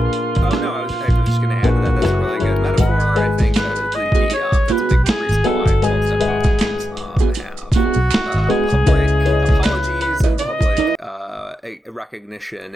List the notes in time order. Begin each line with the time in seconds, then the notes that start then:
Already playing: A#2 A#3 D4 F4 G#4 B4
0.13 closed hi-hat
0.35 G#1, kick, cross-stick, closed hi-hat
0.51 B3 D4 G#4, cross-stick, closed hi-hat
0.89 muted fingered electric bass stroke, open hi-hat
1.08 A#1, kick, closed hi-hat
1.13 cross-stick
1.26 A#2, closed hi-hat
1.63 A#1 A#2 A#3 D4 G#4 B4, kick, closed hi-hat
1.67 F#4
1.85 kick, closed hi-hat
2.01 F#1 F#3 C#4 E4 G#4 B4, cross-stick, closed hi-hat
2.28 cross-stick
2.36 F#3 C#4 E4 B4
2.40 G1 G#4 A#4 C#5, closed hi-hat
2.65 cross-stick
2.78 G#1 G#3 G#4 B4 D#5 F#5, kick, closed hi-hat, maracas
3.00 maracas
3.15 G#3 G#4 B4 D#5 G#5, closed hi-hat
3.38 kick, snare, maracas
3.54 B4, finger snap, snare, closed hi-hat, maracas
3.76 maracas
3.92 D#5, closed hi-hat
4.12 F#4 G#4, kick, maracas
4.16 B3
4.30 C#5, muted clean electric guitar stroke, closed hi-hat, maracas
4.52 kick, maracas
4.68 B3 F#4 G#4 B4, muted fingered electric bass stroke, closed hi-hat, maracas
4.89 B1, kick, maracas
5.04 G4, finger snap, muted fingered electric bass stroke, muted clean electric guitar stroke, closed hi-hat, maracas
5.09 G#4, snare
5.29 G#1, snare, maracas
5.44 F#3 B3 F#4 G#4 A4 B4 D#5 F#5 G#5, closed hi-hat
5.66 G1, kick, maracas
5.82 G#1 G#3 G#4 B4 D#5 G#5, closed hi-hat, maracas
6.06 maracas
6.20 G#3 G#4 B4 D#5 E5, closed hi-hat
6.28 F#5
6.43 kick, snare, maracas
6.59 finger snap, snare, closed hi-hat, maracas
6.80 maracas
6.97 closed hi-hat
7.17 G#4, kick, maracas
7.21 B3 F#4
7.34 muted clean electric guitar stroke, closed hi-hat, maracas
7.57 maracas
7.72 B3 F#4, muted fingered electric bass stroke, kick, closed hi-hat, maracas
7.76 F#4 G#4
7.94 B1, maracas
8.11 finger snap, muted clean electric guitar stroke, snare, closed hi-hat, maracas
8.32 G#1, maracas
8.37 snare
8.48 G#3 B3 F#4 G#4 B4 D#5 F#5, closed hi-hat
8.70 C2, maracas
8.86 C#2 C#3 C#4 E4 B4 D#5, kick, closed hi-hat, maracas
9.08 maracas
9.25 C#3 C#4 E4 B4 C#5, closed hi-hat
9.32 D#5
9.46 kick, maracas
9.50 snare
9.63 B4, finger snap, snare, closed hi-hat, maracas
9.84 maracas
10.01 B4, closed hi-hat
10.20 D#5, kick, maracas
10.25 E4 B4
10.38 D#5, muted clean electric guitar stroke, closed hi-hat, maracas
10.61 kick, maracas
10.77 E4 B4 D#5, muted fingered electric bass stroke, closed hi-hat, maracas